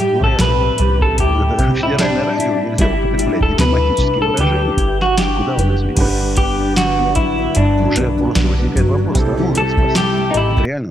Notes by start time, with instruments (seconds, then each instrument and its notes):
Already playing: nylon-string guitar A2 E4, clean electric guitar G4
0.00 nylon-string guitar G3
0.21 analog synth bass A1, clean electric guitar A4, kick
0.39 analog synth bass B1, nylon-string guitar C4, clean electric guitar B4, snare, closed hi-hat
0.78 analog synth bass C2, nylon-string guitar G3, closed hi-hat
1.01 clean electric guitar A4, kick
1.18 analog synth bass D2, nylon-string guitar E4, clean electric guitar G4, kick, closed hi-hat
1.58 analog synth bass C2, nylon-string guitar C4, kick, closed hi-hat
1.83 clean electric guitar E4
1.98 nylon-string guitar G3, clean electric guitar D4, snare, closed hi-hat
2.38 nylon-string guitar E4, closed hi-hat
2.78 analog synth bass G1, nylon-string guitar G3, clean electric guitar E4, kick, closed hi-hat
3.18 nylon-string guitar D4, closed hi-hat
3.40 analog synth bass E1, clean electric guitar A4, kick
3.58 analog synth bass D2, nylon-string guitar E4, clean electric guitar B4, snare, closed hi-hat
3.97 analog synth bass C2, nylon-string guitar D4, kick, closed hi-hat
4.22 clean electric guitar A4
4.37 analog synth bass D2, clean electric guitar G4, nylon-string guitar B4, closed hi-hat
4.77 analog synth bass G1, nylon-string guitar E4, kick, closed hi-hat
5.01 clean electric guitar F#4, snare
5.17 nylon-string guitar D4, clean electric guitar G4, snare, closed hi-hat
5.57 analog synth bass F#1, nylon-string guitar B4, closed hi-hat
5.95 analog synth bass G1, nylon-string guitar G2, upright piano G3 D4 F#5, kick, closed hi-hat, crash
6.00 upright piano B4
6.37 nylon-string guitar B3, clean electric guitar G4, kick, closed hi-hat
6.58 nylon-string guitar D4
6.76 nylon-string guitar D3, clean electric guitar F#4, snare, closed hi-hat
6.98 nylon-string guitar B3
7.15 analog synth bass A1, nylon-string guitar F#3, clean electric guitar E4, kick, closed hi-hat
7.38 nylon-string guitar D4
7.55 analog synth bass G1, nylon-string guitar G2, clean electric guitar D4, closed hi-hat
7.78 nylon-string guitar F#3
7.95 analog synth bass B1, nylon-string guitar B3, closed hi-hat
8.18 nylon-string guitar D4
8.35 analog synth bass B1, nylon-string guitar D3, snare, closed hi-hat
8.57 nylon-string guitar B3
8.75 analog synth bass G1, nylon-string guitar F#3, kick, closed hi-hat
8.98 nylon-string guitar D4
9.13 analog synth bass C2, nylon-string guitar C3, upright piano G3 C4 E4, kick, closed hi-hat
9.18 upright piano A4
9.37 nylon-string guitar G3
9.55 nylon-string guitar A3, clean electric guitar A4, closed hi-hat
9.77 nylon-string guitar E4, kick
9.95 nylon-string guitar G3, clean electric guitar G4, snare, closed hi-hat
10.17 nylon-string guitar A3
10.31 analog synth bass A1, clean electric guitar D#4, closed hi-hat
10.35 nylon-string guitar G3, clean electric guitar E4
10.57 nylon-string guitar E4, kick